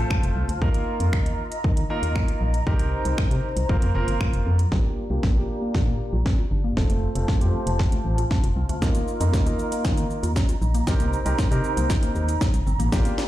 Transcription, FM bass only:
0.23 F1
0.36 C2
0.49 D2
0.62 D#2
1.00 F2
1.13 D#2
1.64 D#3
2.03 D#2
2.41 A#1
2.67 C2
3.05 C2
3.18 C3
3.31 C3
3.56 C2
3.69 F1
3.82 F2
3.95 F1
4.08 G1
4.33 F1
4.46 F2
4.72 A#1
5.10 C2
5.23 A#1
5.75 A#2
6.13 A#1
6.51 G1
6.77 F1
7.15 F1
7.28 F2
7.41 F2
7.67 F1
8.05 A1
8.44 F1
8.56 C2
8.69 D2
8.82 D#2
9.21 F2
9.33 D#2
9.85 D#3
10.23 D#2
10.62 A#1
10.87 C2
11.26 C2
11.38 C3
11.51 C3
11.77 C2
12.16 D#2
12.54 C2
12.67 G1
12.80 A1
12.92 A#1

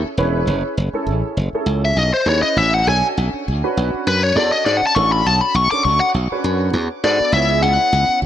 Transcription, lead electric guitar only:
1.85 E5
1.98 D#5
2.14 C5
2.29 C#5
2.42 D#5
2.58 E5
2.74 F#5
2.88 G#5
4.08 B4
4.23 C#5
4.37 D5
4.52 D#5
4.65 D5
4.77 F#5
4.87 A5
4.95 C#6
5.12 B5
5.27 A5
5.41 B5
5.55 C#6
5.71 D6
5.85 C#6
6.00 F#5
7.04 D5
7.34 E5
7.63 F#5

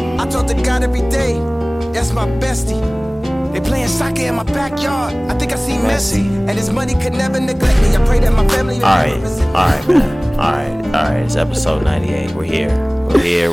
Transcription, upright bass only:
Already playing: E2
0.37 B1
1.19 D#2
2.01 A#1
2.83 D2
3.65 A1
4.47 E2
5.29 B1
6.11 A1
6.93 E2
7.75 D#2
8.57 A#1
9.40 D2
10.22 A1
11.04 A#1
11.86 F2
12.68 C2

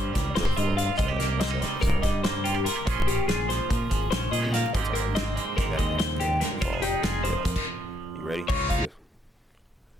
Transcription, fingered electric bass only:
Already playing: G2
0.15 C#2
0.36 G1
0.57 G2
0.99 C2
1.83 C2
2.04 G2
2.87 A#1
3.28 A#1
3.71 A#2
3.91 G#1
4.11 A#1
4.32 A#2
4.75 G#1
5.58 G#1
5.79 D#2
6.62 F1
7.03 F1
7.45 F2
8.50 C#2

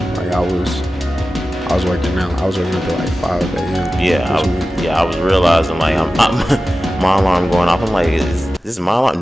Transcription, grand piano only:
Already playing: F#5
0.31 F5
1.00 D#5
1.07 F5
1.14 D#5
3.57 G#5
3.74 F#5
4.25 F5
4.94 D#5
4.98 F5
5.03 D#5
5.11 C#5
5.45 F5
5.79 D#5
6.14 C#5
6.48 F5
6.82 F#5

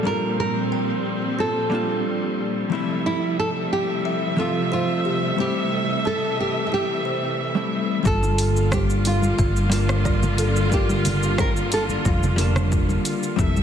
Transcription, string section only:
Already playing: A#2 F3 G3
0.05 C4
2.72 C3 F3 A3 E5
5.39 E3
8.05 D3 G3 A#3 F4
13.38 C3 F3 G3 E5

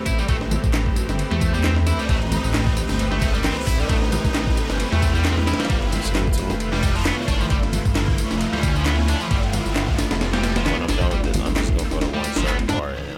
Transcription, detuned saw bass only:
0.06 A1
0.29 A1
0.64 A1
1.09 G1
1.31 E2
2.09 A1
2.44 A1
2.89 G1
3.67 A1
3.90 A1
4.25 A1
4.70 G1
4.92 E2
5.70 G1
6.05 G1
6.50 F1
7.28 G1
7.50 G1
7.85 G1
8.31 F1
8.53 D2
9.31 G1
9.66 G1
10.11 F1
10.89 G1
11.12 G1
11.47 G1
11.91 F1
12.37 G1
12.69 G2

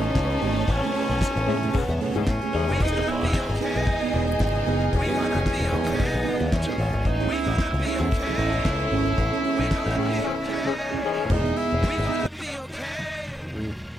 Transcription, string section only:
Already playing: C#4 C#5 A5
2.80 G#4 D#5 G#5
7.84 C#4 A4 E5
11.29 B3 G#4 E5

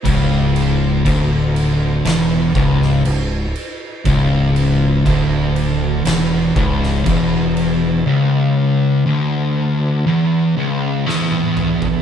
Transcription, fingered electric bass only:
0.06 C#1
1.06 D1
2.05 E1
2.55 C#1
3.06 C#1
4.05 C#1
5.06 D1
6.06 E1
6.56 C#1
7.06 E1

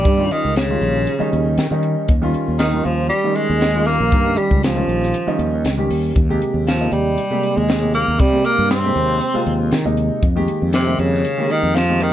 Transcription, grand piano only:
0.17 D#3 G3 C#4 F4
0.69 D#3 G3 C#4 F4
1.19 D#3 G3 C#4 D#4
1.32 D#5
1.58 G5
1.71 D#3 G3 C#4 D#4
2.22 D#3 G3 C#4 F4
2.74 D#3 G3 C#4 F4
3.24 D#3 G3 C#4 D#4
3.74 D#3 G3 C#4 F4
4.24 D#3 G3 C#4 G4
4.75 D#3 G3 C#4 F4
5.27 D#3 G3 C#4 D#4
5.78 D#3 G3 C#4 G4
6.29 C3 G#3 A#3 G4
6.80 C3 G#3 A#3 D#4
7.30 C3 G#3 A#3 G4
7.81 C3 G#3 A#3 G4
8.32 C3 G#3 A#3 G4
8.84 C3 G#3 A#3 G4
9.34 C3 G#3 A#3 F4
9.84 C3 G#3 A#3 D#4
10.36 D#3 G#3 A#3 G4
10.86 D#3 G#3 A#3 G4
11.38 D#3 G#3 A#3 G4
11.89 D#3 G#3 A#3 G4

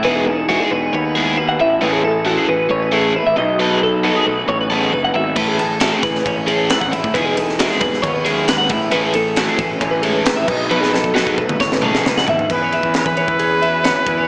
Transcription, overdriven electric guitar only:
0.03 G#3 B3 E4 G#4
0.26 muted overdriven electric guitar stroke
0.49 G#3 B3 E4 G#4
0.72 muted overdriven electric guitar stroke
0.93 muted overdriven electric guitar stroke
1.16 G#3 B3 E4 G#4
1.37 muted overdriven electric guitar stroke
1.60 muted overdriven electric guitar stroke
1.81 A3 C#4 E4 A4
2.03 muted overdriven electric guitar stroke
2.25 A3 C#4 E4 A4
2.49 muted overdriven electric guitar stroke
2.70 muted overdriven electric guitar stroke
2.92 A3 C#4 E4 A4
3.14 muted overdriven electric guitar stroke
3.37 muted overdriven electric guitar stroke
3.60 F#3 B3 D#4 A4
3.81 muted overdriven electric guitar stroke
4.04 F#3 B3 D#4 A4
4.27 muted overdriven electric guitar stroke
4.48 muted overdriven electric guitar stroke
4.70 F#3 B3 D#4 A4
4.93 muted overdriven electric guitar stroke
5.14 muted overdriven electric guitar stroke
5.36 A3 C#4 E4 A4
5.59 muted overdriven electric guitar stroke
5.80 A3 C#4 E4 A4
6.04 muted overdriven electric guitar stroke
6.26 muted overdriven electric guitar stroke
6.47 A3 C#4 E4 A4
6.70 muted overdriven electric guitar stroke
6.92 muted overdriven electric guitar stroke
7.15 G#3 B3 E4 G#4
7.38 muted overdriven electric guitar stroke
7.59 G#3 B3 E4 G#4
7.82 muted overdriven electric guitar stroke
8.03 muted overdriven electric guitar stroke
8.25 G#3 B3 E4 G#4
8.48 muted overdriven electric guitar stroke
8.71 muted overdriven electric guitar stroke
8.92 A3 C#4 E4 A4
9.15 muted overdriven electric guitar stroke
9.37 A3 C#4 E4 A4
9.59 muted overdriven electric guitar stroke
9.82 muted overdriven electric guitar stroke
10.04 A3 C#4 E4 A4
10.26 muted overdriven electric guitar stroke
10.48 muted overdriven electric guitar stroke
10.70 F#3 B3 D#4 A4
10.93 muted overdriven electric guitar stroke
11.14 F#3 B3 D#4 A4
11.38 muted overdriven electric guitar stroke
11.60 muted overdriven electric guitar stroke
11.82 F#3 B3 D#4 A4
12.05 muted overdriven electric guitar stroke
12.27 muted overdriven electric guitar stroke

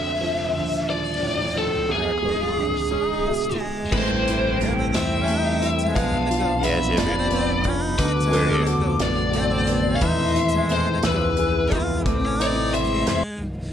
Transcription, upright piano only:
Already playing: D2
0.21 F3
0.54 D3
0.89 F3
1.22 A2
1.55 F3
1.89 E2
2.22 G#3
2.56 D3
2.91 G#3
3.26 B2 E5
3.61 G#3 G#5
3.94 A3
4.29 E4
4.62 A3
4.95 E4
5.29 A3
5.63 E4
5.96 B3
6.30 F4
6.63 B3
6.98 F4
7.32 B3
7.68 F4
8.00 D3
8.33 B3
8.67 F#4
9.01 B3
9.35 A3
9.68 B3
10.02 E3
10.36 E4
10.71 C4
11.04 E3
11.38 G#4
11.74 B3
12.07 A3
12.40 C5
12.74 E4
13.07 C5

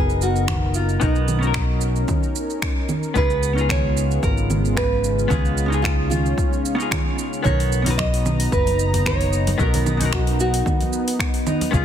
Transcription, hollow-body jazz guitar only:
Already playing: B3 C#4 D#4 F#4 A#4
1.00 B3 C#4 D#4 A#4
1.39 B3 C#4 D#4
1.45 F#4 A#4
3.14 B3 C#4 D#4 F4
3.19 G#4
3.53 B3 C#4 D#4
3.59 F4 G#4
5.28 B3 C#4 F4 G#4
5.66 B3 C#4
5.70 D#4 F4
5.74 G#4
6.75 B3 C#4 D#4
6.81 F4 G#4
7.42 B3 C#4 D#4
7.47 A#4
7.82 B3 C#4
7.86 D#4 F#4 B4
9.58 B3 C#4 D#4 F#4 A#4
9.97 B3 C#4
10.01 D#4 F#4 A#4
11.71 B3 C#4 F4
11.75 G#4

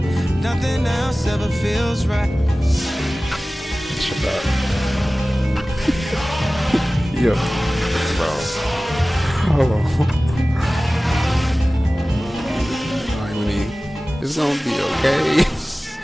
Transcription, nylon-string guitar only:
Already playing: G2 D3 D4 G4
0.04 B3
0.27 G2
0.52 D4
0.77 A2
1.02 B2
1.26 C3
1.52 C4
1.76 B2
2.01 C3
2.26 D3
2.51 G4
2.76 G3
3.01 D4
3.24 G2
3.49 D4
3.74 D3
3.99 G3
4.22 G2
4.48 D4
4.72 A2
4.96 B2
5.21 C3
5.69 B2
5.94 C3
6.18 D3 G3 D4 G4
6.43 G4
6.67 C3
6.92 B2
7.17 A2
7.41 muted nylon-string guitar stroke
7.65 C4
8.14 G3
8.40 C4
8.65 G3
8.90 C4
9.13 G2
9.39 B3
9.64 D4
9.88 G4
10.14 B3
10.38 B3
10.50 D4
10.61 B3
11.11 A2 E3 G3 C4 G4
11.35 G3
11.60 C4
11.86 G4
12.10 G3
12.34 C4
12.59 B2
12.83 A2
13.08 D3 B3 D4 G4, muted nylon-string guitar stroke
13.33 B3
13.58 D4
13.83 G4
14.07 B3

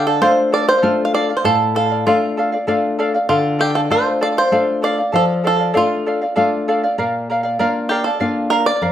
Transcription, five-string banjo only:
0.07 A4
0.22 C5
0.54 D5
0.69 C5
1.05 F5
1.15 D5
1.37 C5
1.45 A4
1.76 A4
2.07 F4
3.29 F4
3.61 G4
3.75 A4
3.92 C5
4.23 D5
4.38 C5
4.84 D5
5.16 A4
5.47 A4
5.77 F4
7.89 G4
8.04 A4
8.50 A#4
8.66 D5

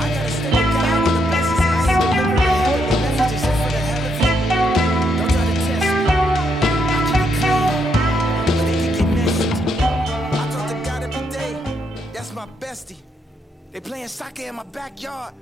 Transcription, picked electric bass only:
Already playing: A1
0.53 A1
1.06 E2
1.58 E2
2.38 D2
2.90 A1
3.44 A1
4.22 A1
4.76 E2
5.29 E2
6.08 D2
6.62 A1
7.14 A1
7.94 A1
8.47 E2
9.00 E2
9.79 D2
10.32 D3
10.85 D2
11.66 A1
12.19 A2
12.72 A1

